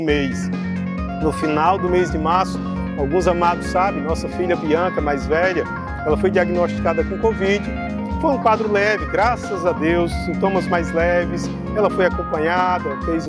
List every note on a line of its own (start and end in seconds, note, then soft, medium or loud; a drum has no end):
0.08 0.19 F#1 medium
0.08 1.86 F#2 medium
0.08 0.32 A#4 medium
0.08 kick loud
0.08 closed hi-hat medium
0.32 0.41 F#1 medium
0.32 2.31 F#3 medium
0.32 0.43 F4 medium
0.32 closed hi-hat medium
0.42 0.52 F#1 medium
0.42 0.54 F#4 medium
0.53 1.63 A#3 soft
0.53 0.64 G#4 medium
0.53 snare medium
0.53 closed hi-hat medium
0.64 0.84 F#1 medium
0.64 0.76 A#4 medium
0.76 1.19 C5 medium
0.76 0.86 C5 medium
0.76 closed hi-hat medium
0.87 0.98 C#5 medium
0.98 2.09 C#3 medium
0.98 1.08 D#5 medium
0.98 kick medium
0.98 closed hi-hat medium
1.09 1.31 F5 medium
1.20 1.30 F#1 medium
1.20 2.07 C5 medium
1.20 kick medium
1.20 closed hi-hat medium
1.31 1.40 F#1 medium
1.31 1.43 C#5 medium
1.42 2.12 F4 medium
1.42 1.54 F5 medium
1.42 snare medium
1.42 closed hi-hat medium
1.53 1.63 F#1 medium
1.53 1.67 C#5 medium
1.65 1.74 F1 medium
1.65 2.53 A#3 medium
1.65 1.77 A#4 medium
1.65 closed hi-hat medium
1.76 1.85 F#2 medium
1.76 1.88 C#5 medium
1.87 2.11 C#2 medium
1.87 2.08 F#2 medium
1.87 1.99 A#4 medium
1.87 kick medium
1.87 closed hi-hat medium
1.99 2.09 F#5 medium
2.09 2.28 F1 medium
2.09 3.86 F#2 medium
2.09 2.30 F5 medium
2.09 kick loud
2.09 closed hi-hat medium
2.31 2.41 C#2 medium
2.31 4.09 F#3 medium
2.31 2.43 D#5 medium
2.31 closed hi-hat medium
2.42 2.62 C#2 medium
2.42 2.54 C#5 medium
2.54 3.64 A#3 medium
2.54 2.65 C5 medium
2.54 snare loud
2.54 closed hi-hat medium
2.64 2.84 F#1 medium
2.64 2.75 C#5 medium
2.76 2.86 A#4 medium
2.76 3.19 C5 medium
2.76 kick medium
2.76 closed hi-hat soft
2.86 2.99 C#5 medium
2.96 4.08 C#3 medium
2.96 3.09 C5 medium
2.96 kick medium
2.96 closed hi-hat medium
3.10 3.31 G#4 medium
3.20 3.97 C#2 medium
3.20 4.06 C5 medium
3.20 kick medium
3.20 closed hi-hat medium
3.31 3.43 A#4 medium
3.43 4.07 F4 medium
3.43 3.53 G#4 medium
3.43 snare loud
3.43 closed hi-hat medium
3.53 3.64 A#4 medium
3.64 4.09 A#3 medium
3.64 3.75 C#5 medium
3.64 kick medium
3.64 closed hi-hat soft
3.76 3.87 F5 medium
3.87 4.09 F#2 medium
3.87 3.98 D#5 medium
3.87 closed hi-hat medium
3.98 4.09 A#4 medium
4.09 4.19 F1 medium
4.09 4.96 F3 medium
4.09 4.32 G#3 medium
4.09 4.54 C4 medium
4.09 6.11 C#4 medium
4.09 4.31 G#4 medium
4.09 4.76 G#4 medium
4.09 kick medium
4.09 closed hi-hat medium
4.31 4.41 F1 medium
4.31 5.86 G#3 medium
4.31 4.42 F4 medium
4.31 closed hi-hat medium
4.42 4.52 F1 medium
4.42 4.54 F#4 medium
4.53 4.65 A#3 medium
4.53 4.64 G#4 medium
4.53 snare loud
4.53 closed hi-hat medium
4.65 4.84 F1 medium
4.65 6.10 C4 soft
4.65 4.76 A#4 medium
4.76 5.20 G#4 medium
4.76 4.86 C5 medium
4.76 closed hi-hat medium
4.86 4.98 C#5 medium
4.97 5.42 F3 medium
4.97 5.09 D#5 medium
4.97 kick medium
4.97 closed hi-hat medium
5.09 5.31 F5 medium
5.21 5.30 F1 medium
5.21 6.07 G#4 medium
5.21 kick medium
5.21 closed hi-hat medium
5.32 5.41 F1 medium
5.32 5.42 C#5 medium
5.42 5.64 D#3 medium
5.42 5.53 F5 medium
5.42 snare loud
5.42 closed hi-hat medium
5.53 5.64 F1 medium
5.53 5.64 C#5 medium
5.64 5.75 C2 medium
5.64 5.87 F3 medium
5.64 5.76 A#4 medium
5.64 closed hi-hat medium
5.76 5.86 F2 medium
5.76 5.87 C5 medium
5.86 6.10 F#1 medium
5.86 6.09 F#3 medium
5.86 5.98 G#4 medium
5.86 kick medium
5.86 closed hi-hat medium
5.99 6.09 F5 medium
6.08 6.29 G#1 medium
6.08 7.87 G#2 medium
6.08 6.32 D#5 medium
6.08 kick loud
6.08 closed hi-hat medium
6.32 6.42 D#2 medium
6.32 8.08 G#3 medium
6.32 6.43 C#5 medium
6.32 snare soft
6.32 closed hi-hat medium
6.43 6.63 D#2 medium
6.43 6.55 C5 medium
6.54 6.65 A#3 medium
6.54 6.66 A#4 medium
6.54 snare medium
6.54 closed hi-hat medium
6.65 6.85 G#1 medium
6.65 7.65 C4 soft
6.65 6.77 C5 medium
6.76 7.19 F#4 medium
6.76 6.88 G#4 medium
6.76 kick medium
6.76 closed hi-hat soft
6.87 7.00 C5 medium
6.98 8.07 D#3 medium
6.98 7.10 A#4 medium
6.98 kick medium
6.98 snare soft
6.98 closed hi-hat medium
7.10 7.31 G#4 medium
7.19 7.98 D#2 medium
7.19 7.32 F#4 soft
7.19 kick medium
7.19 closed hi-hat medium
7.31 8.10 G#4 soft
7.31 7.43 A#4 medium
7.43 7.54 C#4 medium
7.43 7.54 G#4 medium
7.43 snare medium
7.43 closed hi-hat medium
7.54 8.10 D#4 soft
7.54 7.64 A#4 medium
7.64 8.08 C4 medium
7.64 7.76 C5 medium
7.64 kick medium
7.64 closed hi-hat medium
7.76 7.87 F5 medium
7.87 8.08 G#2 medium
7.87 7.99 D#5 medium
7.87 closed hi-hat medium
7.98 8.08 A#4 medium
8.09 8.20 F#1 medium
8.09 9.87 F#2 medium
8.09 8.32 A#4 medium
8.09 kick loud
8.09 closed hi-hat medium
8.32 8.42 F#1 medium
8.32 10.32 F#3 medium
8.32 8.42 F4 medium
8.32 closed hi-hat medium
8.42 8.53 F#1 medium
8.42 8.52 F#4 medium
8.52 9.66 A#3 medium
8.52 8.65 G#4 medium
8.52 snare loud
8.52 closed hi-hat medium
8.64 8.85 F#1 medium
8.64 8.76 A#4 medium
8.76 8.88 C5 medium
8.76 9.21 C5 medium
8.76 closed hi-hat medium
8.86 8.97 C#5 medium
8.98 10.11 C#3 medium
8.98 9.08 D#5 medium
8.98 kick medium
8.98 closed hi-hat medium
9.09 9.30 F5 medium
9.22 9.32 F#1 medium
9.22 10.09 C5 medium
9.22 kick medium
9.22 closed hi-hat medium
9.30 9.43 F#1 medium
9.30 9.43 C#5 medium
9.43 10.14 F4 medium
9.43 9.55 F5 medium
9.43 snare loud
9.43 closed hi-hat medium
9.54 9.65 F#1 medium
9.54 9.65 C#5 medium
9.65 9.76 F1 medium
9.65 10.54 A#3 soft
9.65 9.76 A#4 medium
9.65 closed hi-hat medium
9.76 9.87 F#2 medium
9.76 9.88 C#5 medium
9.88 10.13 C#2 medium
9.88 10.10 F#2 medium
9.88 10.00 A#4 medium
9.88 kick medium
9.88 closed hi-hat medium
10.00 10.11 F#5 medium
10.11 10.31 F1 medium
10.11 11.88 F#2 medium
10.11 10.34 F5 medium
10.11 kick loud
10.11 closed hi-hat medium
10.33 10.42 C#2 medium
10.33 12.12 F#3 medium
10.33 10.45 D#5 medium
10.33 closed hi-hat medium
10.43 10.63 C#2 medium
10.43 10.57 C#5 medium
10.55 11.67 A#3 medium
10.55 10.67 C5 medium
10.55 snare loud
10.55 closed hi-hat medium
10.65 10.85 F#1 medium
10.65 10.79 C#5 medium
10.78 10.90 A#4 medium
10.78 11.21 C5 medium
10.78 kick medium
10.78 closed hi-hat soft
10.88 10.99 C#5 medium
10.99 12.12 C#3 medium
10.99 11.11 C5 medium
10.99 kick medium
10.99 closed hi-hat medium
11.11 11.33 G#4 medium
11.22 12.01 C#2 medium
11.22 12.10 C5 medium
11.22 kick medium
11.22 closed hi-hat medium
11.33 11.44 A#4 medium
11.43 12.82 F4 medium
11.43 11.56 G#4 medium
11.43 snare loud
11.43 closed hi-hat medium
11.56 11.68 A#4 medium
11.66 12.13 A#3 medium
11.66 11.78 C#5 medium
11.66 kick medium
11.66 closed hi-hat medium
11.78 11.90 F5 medium
11.89 12.12 F#2 medium
11.89 12.02 D#5 medium
11.89 snare soft
11.89 closed hi-hat medium
12.01 12.13 A#4 medium
12.11 12.22 F1 medium
12.11 13.02 F3 medium
12.11 12.36 G#4 medium
12.11 kick loud
12.11 closed hi-hat medium
12.33 12.44 F1 medium
12.33 13.27 G#3 medium
12.33 12.46 F4 medium
12.33 closed hi-hat medium
12.46 12.56 F1 medium
12.46 12.58 F#4 medium
12.57 13.27 C4 soft
12.57 12.69 G#4 medium
12.57 snare loud
12.57 closed hi-hat medium
12.68 12.88 F1 medium
12.68 12.80 A#4 medium
12.79 12.91 F#4 medium
12.79 12.92 C5 medium
12.79 closed hi-hat medium
12.91 13.24 G#4 soft
12.91 13.02 C#5 medium
13.01 13.27 F3 medium
13.01 13.13 D#5 medium
13.01 kick medium
13.01 closed hi-hat medium
13.13 13.27 F5 medium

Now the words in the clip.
mês. No final do mês de março, alguns amados sabem, nossa filha Bianca, mais velha, ela foi diagnosticada com Covid. Foi um quadro leve, graças a Deus, sintomas mais leves. Ela foi acompanhada, fez